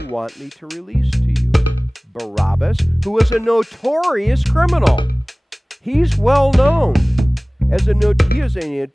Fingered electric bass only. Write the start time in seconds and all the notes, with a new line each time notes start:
0.95 C2
1.13 B1
2.38 F1
2.80 E1
4.27 C2
4.45 B1
5.94 A1
6.13 G1
6.54 A1
6.97 B1
7.61 C2
7.79 B1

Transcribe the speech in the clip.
want me to release to you? Barabbas, who was a notorious criminal. He's well known as a no, he is a